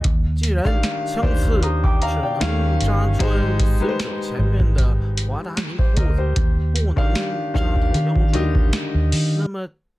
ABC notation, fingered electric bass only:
X:1
M:4/4
L:1/16
Q:"Swing 16ths" 1/4=76
K:Eb
V:1 name="Fingered electric bass" clef=bass
E,,3 z3 E,,4- E,, z E,,2 G,,,2 | A,,,3 z3 A,,,4- A,,, z3 D,,2 | E,,3 z3 E,,2 E,2 E,,2 z E,, E,2 |]